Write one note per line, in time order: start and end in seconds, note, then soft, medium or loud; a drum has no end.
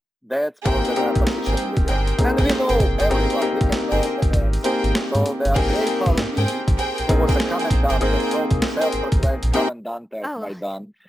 0.65 0.81 G#1 loud
0.65 0.91 A#3 medium
0.65 0.92 C4 medium
0.65 0.92 D#4 medium
0.65 0.92 G4 medium
0.65 0.94 G#4 medium
0.65 0.95 A#4 medium
0.65 0.95 C5 medium
0.65 0.95 G5 loud
0.65 kick loud
0.65 closed hi-hat medium
0.85 closed hi-hat soft
0.96 1.93 A#3 medium
0.96 1.94 C4 medium
0.96 1.94 D#4 medium
0.96 1.94 G4 medium
0.96 closed hi-hat medium
1.15 1.25 A#1 medium
1.15 kick medium
1.15 closed hi-hat soft
1.27 snare loud
1.27 closed hi-hat medium
1.46 1.55 G#1 medium
1.46 1.59 G#4 medium
1.46 1.59 A#4 medium
1.46 1.59 C5 medium
1.46 1.59 G5 medium
1.46 closed hi-hat soft
1.57 closed hi-hat medium
1.77 1.86 D#1 medium
1.77 kick medium
1.77 closed hi-hat soft
1.88 2.12 G1 medium
1.88 2.08 G#4 medium
1.88 2.08 A#4 medium
1.88 2.09 C5 medium
1.88 2.09 G5 medium
1.88 closed hi-hat medium
2.07 closed hi-hat medium
2.18 2.93 A#3 medium
2.18 2.94 C4 medium
2.18 2.94 D#4 medium
2.18 2.94 G#4 medium
2.18 kick loud
2.18 closed hi-hat medium
2.38 2.47 G#1 medium
2.38 2.51 G#4 medium
2.38 2.51 A#4 medium
2.38 2.51 C5 medium
2.38 2.51 G5 medium
2.38 kick loud
2.38 closed hi-hat medium
2.49 snare loud
2.49 closed hi-hat medium
2.68 2.78 G1 medium
2.68 2.81 G#4 medium
2.68 2.81 A#4 medium
2.68 2.81 C5 medium
2.68 2.82 G5 medium
2.68 closed hi-hat soft
2.80 2.95 F#1 medium
2.80 kick loud
2.80 closed hi-hat medium
2.99 3.09 G1 medium
2.99 3.09 G#4 medium
2.99 3.09 A#4 medium
2.99 3.09 C5 medium
2.99 3.10 G5 medium
2.99 closed hi-hat medium
3.10 3.26 G#1 loud
3.10 3.36 A#3 medium
3.10 3.36 C4 medium
3.10 3.36 D#4 medium
3.10 3.37 G4 medium
3.10 3.39 G#4 medium
3.10 3.39 A#4 medium
3.10 3.39 C5 medium
3.10 3.40 G5 medium
3.10 closed hi-hat medium
3.30 closed hi-hat soft
3.41 4.38 A#3 medium
3.41 4.38 C4 medium
3.41 4.39 D#4 medium
3.41 4.39 G4 medium
3.41 closed hi-hat medium
3.61 3.70 G#1 medium
3.61 kick medium
3.61 closed hi-hat soft
3.72 snare loud
3.72 closed hi-hat medium
3.91 4.00 G1 medium
3.91 4.04 G#4 medium
3.91 4.04 A#4 medium
3.91 4.04 C5 medium
3.91 4.04 G5 medium
3.91 closed hi-hat soft
4.03 closed hi-hat medium
4.22 4.31 G1 medium
4.22 kick medium
4.22 closed hi-hat soft
4.33 4.57 G#1 loud
4.33 kick medium
4.33 closed hi-hat medium
4.53 closed hi-hat medium
4.64 5.39 A#3 medium
4.64 5.39 C4 medium
4.64 5.39 D#4 medium
4.64 5.39 G4 medium
4.64 4.84 G#4 medium
4.64 4.84 A#4 medium
4.64 4.84 C5 medium
4.64 4.84 G5 medium
4.64 closed hi-hat medium
4.84 4.92 G#1 medium
4.84 closed hi-hat medium
4.95 snare loud
4.95 closed hi-hat medium
5.15 5.23 G#2 loud
5.15 closed hi-hat soft
5.26 closed hi-hat medium
5.45 5.54 G1 medium
5.45 closed hi-hat soft
5.55 5.71 G#1 loud
5.55 6.53 A#3 medium
5.55 6.53 C4 medium
5.55 6.53 D#4 medium
5.55 6.53 G4 loud
5.55 5.84 G#4 medium
5.55 5.85 A#4 medium
5.55 5.85 C5 medium
5.55 5.85 G5 medium
5.55 kick loud
5.55 closed hi-hat medium
5.55 crash medium
5.76 closed hi-hat soft
5.87 closed hi-hat medium
6.06 6.15 G#1 medium
6.06 kick loud
6.06 closed hi-hat soft
6.18 6.25 G#2 soft
6.18 snare loud
6.18 closed hi-hat medium
6.36 6.46 G#2 medium
6.36 6.49 G#4 medium
6.36 6.49 A#4 medium
6.36 6.49 C5 medium
6.36 6.49 G5 medium
6.36 closed hi-hat soft
6.48 closed hi-hat medium
6.68 6.76 G#1 medium
6.68 kick medium
6.68 closed hi-hat soft
6.78 6.98 G#4 medium
6.78 6.98 A#4 medium
6.78 6.99 C5 medium
6.78 6.99 G5 medium
6.78 closed hi-hat medium
6.98 7.03 A#1 soft
6.98 closed hi-hat medium
7.09 7.24 A#1 medium
7.09 7.84 A#3 medium
7.09 7.84 C4 medium
7.09 7.84 D#4 medium
7.09 7.84 G#4 medium
7.09 kick medium
7.09 closed hi-hat medium
7.28 7.41 G#4 medium
7.28 7.41 A#4 medium
7.28 7.41 C5 medium
7.28 7.41 G5 medium
7.28 kick medium
7.28 closed hi-hat medium
7.40 snare loud
7.40 closed hi-hat medium
7.59 7.71 G#4 medium
7.59 7.72 A#4 medium
7.59 7.72 C5 medium
7.59 7.72 G5 medium
7.59 closed hi-hat medium
7.70 7.85 A#1 medium
7.70 kick medium
7.70 closed hi-hat medium
7.89 7.99 G1 medium
7.89 7.99 G#4 medium
7.89 7.99 A#4 medium
7.89 7.99 C5 medium
7.89 8.00 G5 medium
7.89 closed hi-hat medium
8.00 8.16 G#1 loud
8.00 8.98 A#3 medium
8.00 8.98 C4 medium
8.00 8.98 D#4 medium
8.00 8.29 G#4 medium
8.00 8.98 G#4 medium
8.00 8.29 A#4 medium
8.00 8.29 C5 medium
8.00 8.30 G5 loud
8.00 closed hi-hat medium
8.20 closed hi-hat soft
8.31 closed hi-hat medium
8.51 8.60 C2 medium
8.51 kick loud
8.51 closed hi-hat soft
8.62 snare loud
8.62 closed hi-hat medium
8.81 8.94 G#4 medium
8.81 8.94 A#4 medium
8.81 8.94 C5 medium
8.81 8.94 G5 medium
8.81 closed hi-hat soft
8.92 9.01 G#1 soft
8.92 closed hi-hat medium
9.12 9.21 G#1 medium
9.12 kick loud
9.12 closed hi-hat medium
9.23 kick medium
9.23 closed hi-hat medium
9.43 9.51 A#1 medium
9.43 closed hi-hat medium
9.53 9.70 A#3 medium
9.53 9.70 C4 medium
9.53 9.70 D#4 medium
9.53 9.70 G4 medium
9.53 9.70 G#4 medium
9.53 9.70 A#4 medium
9.53 9.70 C5 medium
9.53 9.70 G5 medium
9.53 closed hi-hat medium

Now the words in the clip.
that was an opposition leader. And we know everyone, we can name the names. So the Andrei Parubiy, who was a commandante, so self-proclaimed commandante of oh, Maidan,